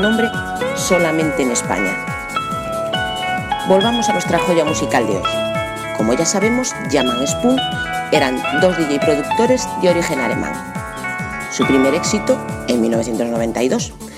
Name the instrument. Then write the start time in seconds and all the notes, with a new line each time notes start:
clean electric guitar
0.03 F#2 F#5
0.33 F#3
0.61 C#4 C#5
0.92 F#4
1.20 C#4
1.38 B4
1.49 A3
1.78 F#4
2.07 C#4
2.36 D2 E5
2.65 A2
2.94 A3 F#5
3.22 F#4
3.52 A3 G#5
3.80 D3 G#5
4.10 F#4
4.38 A3 B4
4.67 A2 C#5
4.96 A3
5.25 E4 E5
5.55 A4
5.84 E4
6.12 C#4
6.42 A4
6.71 E4
6.99 E2 E5
7.28 E3
7.57 B3 F#5
7.85 E4
8.15 B3 G#5
8.43 G#3 F#5
8.72 E4
8.90 E5
9.01 B3 E5
9.30 F#2 A5
9.59 F#3
9.88 C#4
10.17 F#4
10.46 C#4
10.75 A3
11.04 F#4
11.33 C#4
11.60 D2 A2 D3 A3 D6
11.64 F#4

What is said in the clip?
nombre solamente en España. Volvamos a nuestra joya musical de hoy. Como ya sabemos, Jaman Spoon eran dos DJ productores de origen alemán. Su primer éxito en 1992